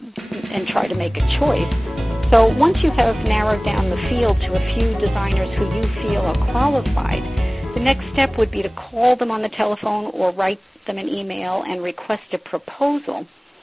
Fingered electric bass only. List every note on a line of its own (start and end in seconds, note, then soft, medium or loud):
1.20 1.41 B1 medium
1.46 1.67 B1 medium
1.98 2.19 A1 medium
2.23 2.35 G#1 medium
2.37 2.47 G#1 medium
2.49 2.70 G#2 loud
2.75 2.96 G#1 medium
3.01 3.22 F1 medium
3.26 3.59 F#1 medium
3.66 3.76 C#2 medium
3.78 3.99 F#2 medium
4.03 4.46 E1 medium
4.55 4.76 G#1 medium
5.07 5.32 A#1 medium
5.32 5.53 B1 medium
5.57 5.78 B1 loud
6.09 6.30 A1 medium
6.35 6.46 G#1 loud
6.48 6.58 G#1 medium
6.60 6.81 G#2 medium
6.86 7.07 G#1 medium
7.12 7.33 F1 medium
7.37 7.69 F#1 medium
7.76 7.86 C#2 medium
7.88 8.09 F#2 medium
8.14 8.57 E1 loud
8.66 8.77 E2 loud
8.79 8.91 C#2 medium
8.91 9.02 B1 medium
9.17 9.31 E1 medium
9.31 9.41 D#1 medium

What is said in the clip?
and try to make a choice. So once you have narrowed down the field to a few designers who you feel are qualified, the next step would be to call them on the telephone or write them an email and request a proposal.